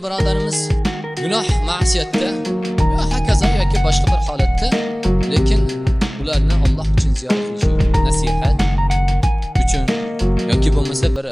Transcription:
0.18 upright piano D#3, clean electric guitar A#4, kick, closed hi-hat
0.40 closed hi-hat
0.53 clean electric guitar G#4, closed hi-hat
0.70 kick, closed hi-hat
0.85 clean electric guitar F#4, snare, closed hi-hat
1.04 clean electric guitar A#4
1.17 clean electric guitar F#4, closed hi-hat
1.34 closed hi-hat
1.49 clean electric guitar G#4, kick, closed hi-hat
1.68 closed hi-hat
1.80 clean electric guitar F#4, kick, closed hi-hat
2.00 closed hi-hat
2.13 upright piano A#3, clean electric guitar D#4, snare, closed hi-hat
2.45 upright piano F#3, closed hi-hat
2.65 closed hi-hat
2.78 sub bass D#1, upright piano D#3, clean electric guitar A#5, kick, closed hi-hat
2.98 closed hi-hat
3.11 clean electric guitar G#5, closed hi-hat
3.29 sub bass F#1, kick, closed hi-hat
3.42 clean electric guitar F#5, snare, closed hi-hat
3.60 clean electric guitar A#5
3.75 clean electric guitar F#5, closed hi-hat
3.92 closed hi-hat
4.07 clean electric guitar G#5, kick, closed hi-hat
4.26 sub bass D#1, closed hi-hat
4.39 sub bass D#1, clean electric guitar F#5, kick, closed hi-hat
4.58 closed hi-hat
4.72 upright piano A#3, clean electric guitar D#5, snare, closed hi-hat
5.03 sub bass F#1, upright piano F#3, closed hi-hat
5.23 closed hi-hat
5.36 sub bass G#1, upright piano C3, kick, closed hi-hat
5.56 closed hi-hat
5.69 closed hi-hat
5.87 kick, closed hi-hat
6.01 snare, closed hi-hat
6.20 sub bass G#1
6.33 sub bass G#1, closed hi-hat
6.50 closed hi-hat
6.65 kick, closed hi-hat
6.84 closed hi-hat
6.98 kick, closed hi-hat
7.16 closed hi-hat
7.29 upright piano G#3, snare, closed hi-hat
7.61 sub bass D1, upright piano D#3, kick, closed hi-hat
7.80 kick, closed hi-hat
7.94 sub bass D#1, upright piano D#3, clean electric guitar A#5, kick, closed hi-hat
8.14 closed hi-hat
8.27 clean electric guitar G#5, closed hi-hat
8.45 sub bass F#1, kick, closed hi-hat
8.59 clean electric guitar F#5, snare, closed hi-hat
8.78 clean electric guitar A#5
8.90 clean electric guitar F#5, closed hi-hat
9.08 closed hi-hat
9.23 clean electric guitar G#5, kick, closed hi-hat
9.42 sub bass D#1, closed hi-hat
9.55 sub bass D#1, clean electric guitar F#5, kick, closed hi-hat
9.74 closed hi-hat
9.88 upright piano A#3, clean electric guitar D#5, snare, closed hi-hat
10.19 sub bass F#1, upright piano F#3, closed hi-hat
10.39 closed hi-hat
10.52 sub bass G#1, upright piano C3, kick, closed hi-hat
10.72 closed hi-hat
10.85 closed hi-hat
11.03 kick, closed hi-hat

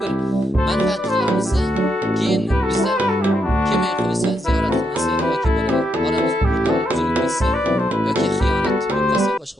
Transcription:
Already playing: trumpet E4, cornet G4
0.07 tuba C2, davul high
0.19 davul high
0.31 euphonium G3, french horn E4
0.42 davul high
0.55 tuba D2, trumpet A4, cornet C5, davul low
0.70 trumpet B4, cornet D5
0.78 euphonium F#3, french horn D4, davul high
0.95 trumpet B4, cornet D5
1.04 tuba A1, trumpet A4, davul high
1.09 cornet C5
1.17 trumpet G4, cornet B4, davul high
1.27 euphonium F#3, french horn D4, davul high
1.45 trumpet E4, cornet G4
1.52 tuba D2, trumpet F#4, davul low
1.59 cornet A4
1.75 euphonium F#3, davul high
1.79 french horn D4
2.02 tuba A1, davul high
2.14 davul high
2.25 euphonium F#3, french horn D4, davul high
2.49 tuba C2, trumpet G4, cornet B4, davul low
2.61 trumpet F#4, cornet A4
2.75 euphonium G3, french horn E4, davul high
2.84 trumpet A4, cornet C5
2.96 tuba G2, trumpet G4, cornet B4, davul high
3.08 trumpet F#4, cornet A4
3.13 davul high
3.20 euphonium G3, trumpet E4, cornet G4, davul high
3.25 french horn E4
3.32 trumpet C4, cornet E4
3.43 trumpet D4, cornet F#4
3.49 tuba D2, davul low
3.62 davul high
3.71 euphonium F#3, french horn D4, davul high
3.86 davul high
3.98 tuba A#1, davul high
4.12 davul high
4.21 euphonium F#3, french horn D4, davul high
4.37 davul high
4.45 tuba A1, trumpet E4, cornet B4, davul low
4.69 euphonium E3, french horn C4, trumpet F#4, cornet A4, davul high
4.84 davul high
4.95 tuba E2, trumpet A4, cornet C5, davul high
5.08 davul high
5.19 euphonium E3, french horn C4, trumpet G4, cornet B4, davul high
5.32 davul high
5.44 tuba A1, trumpet E4, cornet A4, davul low
5.68 euphonium E3, french horn C4, trumpet E4, cornet G4, davul high
5.82 davul high
5.94 tuba E2, trumpet E4, cornet A4, davul high
6.06 davul high
6.18 euphonium E3, french horn C4, davul high
6.41 tuba A1, trumpet E4, cornet G4, davul low
6.66 euphonium E3, french horn C4, trumpet F#4, cornet A4, davul high
6.85 trumpet A4, cornet C5
6.91 tuba E2, trumpet E4, cornet B4, davul high
7.04 davul high
7.15 euphonium E3, french horn C4, davul high
7.29 davul high
7.40 tuba A1, trumpet A4, cornet C5, davul low
7.53 trumpet B4, cornet D5
7.65 tuba B1, euphonium E3, french horn C4, davul high
7.79 trumpet A4, cornet C5, davul high
7.89 tuba A1, trumpet E4, cornet B4, davul high
8.04 davul high
8.14 tuba G1, euphonium E3, french horn C4, trumpet F#4, cornet A4, davul high
8.40 tuba G1, trumpet G4, cornet B4, davul low
8.65 euphonium G3, french horn B3, trumpet F#4, cornet A4, davul high
8.78 davul high
8.90 tuba D2, trumpet G4, cornet C5, davul high
9.03 davul high
9.14 euphonium G3, french horn B3, trumpet G4, cornet B4, davul high
9.26 davul high

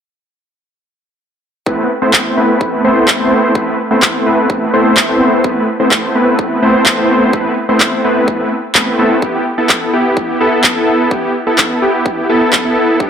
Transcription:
1.66 supersaw synth A3 B3 C4 E4 B4, kick
2.02 supersaw synth A3 B3 C4 E4 C5
2.13 kick, clap
2.37 supersaw synth A3 B3 C4 E4 B4
2.61 kick
2.84 supersaw synth A3 B3 C4 E4 C5
3.08 kick, clap
3.20 supersaw synth A3 B3 C4 E4 C5
3.55 supersaw synth A3 B3 C4 E4 B4, kick
3.91 supersaw synth A3 B3 C4 E4 C5
4.02 kick, clap
4.26 supersaw synth A3 B3 C4 E4 B4
4.50 kick
4.74 supersaw synth A3 B3 C4 E4 C5
4.97 kick, clap
5.09 supersaw synth A3 B3 C4 E4 C5
5.44 supersaw synth A3 B3 C4 E4 B4, kick
5.80 supersaw synth A3 B3 C4 E4 C5
5.91 kick, clap
6.15 supersaw synth A3 B3 C4 E4 B4
6.39 kick
6.62 supersaw synth A3 B3 C4 E4 C5
6.86 kick, clap
6.98 supersaw synth A3 B3 C4 E4 C5
7.33 supersaw synth A3 B3 C4 E4 B4, kick
7.69 supersaw synth A3 B3 C4 E4 C5
7.80 kick, clap
8.04 supersaw synth A3 B3 C4 E4 B4
8.28 kick
8.75 supersaw synth A3 B3 C4 E4 B4, kick, clap
8.99 supersaw synth A3 B3 C4 E4 A4
9.22 supersaw synth B3 E4 G4, kick
9.58 supersaw synth B3 E4 A4
9.69 kick, clap
9.93 supersaw synth B3 E4 G4
10.17 kick
10.41 supersaw synth B3 E4 A4
10.64 kick, clap
10.76 supersaw synth B3 E4 A4
11.11 supersaw synth B3 E4 G4, kick
11.47 supersaw synth B3 E4 A4
11.58 kick, clap
11.82 supersaw synth B3 E4 G4
12.06 kick
12.29 supersaw synth B3 E4 A4
12.53 kick, clap
12.65 supersaw synth B3 E4 A4
13.00 supersaw synth B3 D4 G4, kick

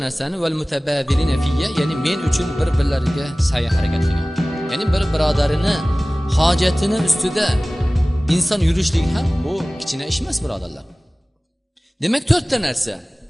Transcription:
1.08 fingered electric bass D2, string section D3 A3 B3, glockenspiel D6, kick, closed hi-hat
1.12 string section F#4
1.30 snare
1.43 closed hi-hat
1.73 string section D3 A3 B3 F#4, glockenspiel E6, cross-stick, snare, closed hi-hat
2.07 glockenspiel F#6, closed hi-hat
2.27 fingered electric bass B1, kick
2.41 closed hi-hat
2.59 kick
2.74 fingered electric bass D2, kick, closed hi-hat
3.06 cross-stick, snare, closed hi-hat
3.38 fingered electric bass D#2, kick, closed hi-hat
3.69 fingered electric bass E2, string section E3 B3 D4 G4, glockenspiel G6, kick, closed hi-hat
4.03 glockenspiel F#6, kick, closed hi-hat
4.35 string section E3 B3 D4 G4, cross-stick, snare, closed hi-hat
4.69 glockenspiel E6, closed hi-hat
4.87 fingered electric bass E2, kick
5.01 fingered electric bass A1, string section A2 A3 C#4 G4, closed hi-hat
5.34 fingered electric bass A1, glockenspiel D6, kick, closed hi-hat
5.53 snare
5.67 glockenspiel C#6, cross-stick, snare, closed hi-hat
5.85 kick
5.99 fingered electric bass C#2, closed hi-hat
6.32 fingered electric bass D2, string section D3 A3 B3 F#4, kick, closed hi-hat
6.52 snare
6.65 closed hi-hat
6.95 string section D3 A3 B3 F#4, closed hi-hat
6.99 cross-stick, snare
7.30 closed hi-hat
7.49 fingered electric bass B1, kick
7.64 closed hi-hat
7.81 kick
7.95 fingered electric bass D2, kick, closed hi-hat
8.28 cross-stick, snare, closed hi-hat
8.60 fingered electric bass D#2, kick, closed hi-hat
8.93 fingered electric bass E2, string section E3 B3 D4 G4, kick, closed hi-hat
9.25 kick, closed hi-hat
9.57 string section E3 B3 D4 G4, cross-stick, snare, closed hi-hat
9.91 closed hi-hat
10.09 fingered electric bass E2, kick
10.23 fingered electric bass A1, string section A2 A3 C#4 G4, closed hi-hat
10.42 kick
10.56 fingered electric bass A1, kick, closed hi-hat
10.75 snare
10.89 cross-stick, snare, closed hi-hat
11.07 kick
11.21 fingered electric bass G#1, closed hi-hat

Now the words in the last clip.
narsani val mutabadilina fiya ya'ni men uchun bir birlariga sa'ya harakat qilgan odam. Ya'ni bir birodarini hojatini ustida inson yurishlik ham bu kichkina ish emas birodarlar. Demak to'rtta narsa.